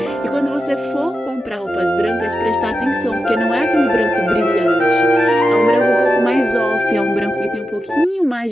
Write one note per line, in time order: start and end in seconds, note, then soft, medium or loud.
0.05 1.13 C3 medium
0.05 0.59 C4 medium
0.05 0.60 D4 medium
0.05 0.54 C5 medium
0.05 0.60 F5 medium
0.59 1.40 C4 medium
0.59 1.12 C4 medium
0.59 0.65 E5 medium
0.59 1.13 F5 medium
0.87 1.15 F5 medium
1.13 1.26 C3 medium
1.13 1.40 C4 medium
1.13 1.26 E5 medium
1.13 1.41 E5 medium
1.40 1.66 D5 medium
1.66 2.74 F2 medium
1.66 2.22 F4 medium
1.66 2.04 F5 medium
2.07 2.13 G5 medium
2.07 2.22 G5 medium
2.20 3.23 G4 medium
2.20 2.68 A4 medium
2.20 2.26 A5 medium
2.20 2.35 A5 medium
2.33 2.58 A#5 medium
2.33 2.59 A#5 medium
2.59 2.65 A5 medium
2.59 2.75 A5 medium
2.72 3.25 G2 medium
2.72 4.74 C5 medium
2.72 2.79 G5 medium
2.72 2.85 G5 loud
2.86 3.14 A5 medium
2.86 2.97 A5 loud
3.12 3.23 G5 medium
3.12 3.18 G5 medium
3.24 4.78 A2 medium
3.24 4.25 F4 medium
3.24 3.30 F5 medium
3.24 3.36 F5 loud
3.37 3.48 A5 loud
3.37 3.63 A5 loud
3.62 3.76 G5 medium
3.62 3.76 G5 loud
3.74 3.88 F5 loud
3.74 3.89 F5 loud
3.87 4.14 A5 medium
3.87 4.14 A5 loud
4.13 4.28 G5 loud
4.13 4.21 G5 medium
4.27 4.80 F4 medium
4.27 4.38 F5 loud
4.27 4.33 F5 loud
4.39 4.67 E5 medium
4.39 4.69 E5 loud
4.66 4.78 F5 medium
4.66 4.79 F5 loud
4.78 5.78 A#2 loud
4.78 5.30 E4 medium
4.78 5.30 A#4 loud
4.78 5.18 G5 loud
4.78 5.16 G5 loud
5.17 5.28 A5 loud
5.17 5.30 A5 loud
5.28 5.82 D4 medium
5.28 6.31 D5 loud
5.28 5.44 A#5 loud
5.28 5.43 A#5 loud
5.41 5.67 C6 loud
5.67 5.73 A#5 medium
5.67 5.74 A#5 loud
5.80 6.33 B2 medium
5.80 6.33 G4 medium
5.80 5.86 G5 medium
5.80 6.04 G5 loud
6.05 6.17 A5 loud
6.05 6.31 A5 medium
6.31 7.35 C3 medium
6.31 6.78 F4 medium
6.31 7.60 C5 medium
6.31 7.60 G5 loud
6.31 7.61 G5 medium
6.83 7.25 E4 medium
7.24 7.39 F4 medium
7.36 7.48 C3 medium
7.36 7.51 G4 medium
7.50 7.79 A4 medium
7.77 7.89 G4 medium
7.89 8.05 A2 medium
7.89 8.05 F4 medium
7.89 8.05 A5 medium
7.89 8.05 A5 loud